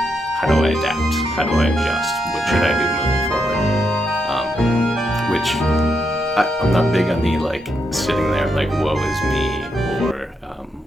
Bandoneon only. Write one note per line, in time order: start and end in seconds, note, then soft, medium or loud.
0.00 0.44 G5 medium
0.00 0.49 A#5 medium
0.48 0.59 G5 medium
0.48 0.59 C6 loud
0.74 1.21 C6 medium
0.74 1.21 D#6 medium
1.25 1.36 A#5 medium
1.25 1.36 D6 medium
1.51 1.63 G#5 medium
1.51 1.62 C6 medium
1.76 3.25 F5 medium
1.76 3.25 G#5 loud
3.30 4.02 C5 medium
3.30 4.05 D#5 medium
4.06 4.54 D#5 medium
4.06 4.53 G5 medium
4.57 4.93 A#4 medium
4.57 4.93 F5 medium
4.96 5.44 D5 medium
4.96 5.48 G5 medium
5.48 5.54 D5 medium
5.48 5.53 F5 medium
5.60 7.11 A#4 medium
5.60 7.11 D#5 medium
7.94 8.01 A#4 medium
7.94 8.00 D5 medium
8.06 8.43 C5 medium
8.06 8.42 D#5 medium
8.45 8.58 D5 medium
8.45 8.56 F5 medium
8.69 8.82 D#5 medium
8.69 8.81 G5 medium
8.95 9.57 G#5 medium
8.95 9.56 C6 medium
9.60 9.68 F5 medium
9.60 9.66 G#5 medium
9.74 9.99 D5 medium
9.74 10.00 G5 medium
9.99 10.11 C5 medium
9.99 10.11 D#5 medium